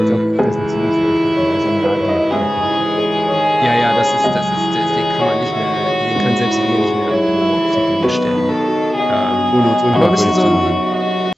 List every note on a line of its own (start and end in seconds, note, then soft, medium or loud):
0.00 0.41 G#2 soft
0.00 0.13 E3 medium
0.00 0.37 G#3 medium
0.00 0.37 E4 medium
0.00 0.40 E4 soft
0.00 0.13 B4 soft
0.00 0.33 B4 medium
0.00 0.38 B4 soft
0.00 0.17 C#5 soft
0.37 2.28 C#2 medium
0.37 1.38 E3 medium
0.37 4.20 G#3 medium
0.37 2.32 E4 medium
0.37 4.20 G#4 medium
0.37 1.03 G#4 medium
0.37 4.20 C#5 medium
0.72 1.24 E4 soft
1.04 1.55 G#4 soft
1.36 2.31 D#3 medium
1.36 1.87 C#5 medium
1.68 2.19 E5 soft
1.84 2.06 B4 medium
2.00 2.51 C#5 medium
2.08 2.30 D#5 medium
2.31 2.83 G#2 soft
2.31 2.81 C#3 medium
2.31 3.27 G#4 medium
2.31 3.59 E5 medium
2.64 3.15 E4 soft
2.79 3.30 E3 medium
2.98 3.48 G#4 soft
3.27 3.79 D#3 medium
3.27 5.23 G#4 medium
3.27 3.79 C#5 soft
3.60 4.11 E5 soft
3.77 4.23 C#3 medium
3.93 4.44 C#5 soft
4.24 6.11 C#2 medium
4.24 4.74 F#3 medium
4.24 8.00 G#3 medium
4.24 8.00 G#4 medium
4.24 8.00 C#5 medium
4.24 5.16 D#5 medium
4.57 5.08 E4 soft
4.72 5.20 E3 medium
4.90 5.40 G#4 soft
5.20 6.17 D#3 medium
5.20 7.11 F#4 medium
5.20 5.82 C#5 medium
5.52 6.03 E5 soft
5.83 6.34 C#5 soft
6.15 6.65 G#2 soft
6.15 7.11 C#3 medium
6.47 6.97 E4 soft
6.78 7.28 G#4 soft
7.09 7.57 F#3 medium
7.09 8.04 E4 medium
7.09 7.60 C#5 soft
7.41 7.92 E5 soft
7.56 8.04 E3 medium
7.74 8.05 C#5 soft
8.03 9.92 B1 soft
8.03 8.97 D#3 medium
8.03 11.33 B3 medium
8.03 8.66 F#4 medium
8.03 11.33 F#4 medium
8.03 8.51 B4 medium
8.03 11.33 D#5 medium
8.36 8.86 D#4 soft
8.49 8.96 A4 medium
8.67 9.18 F#4 soft
8.97 11.33 C#3 medium
8.97 9.97 G#4 medium
8.97 9.50 D#5 soft
9.30 9.83 F#4 soft
9.63 9.94 D#5 soft
9.95 10.48 F#2 soft
9.95 10.92 F#4 medium
9.95 10.91 D#5 medium
10.28 10.80 D#4 soft
10.61 11.11 F#4 soft
10.92 11.33 F#4 medium
10.92 11.33 D#5 soft
11.23 11.33 F#4 soft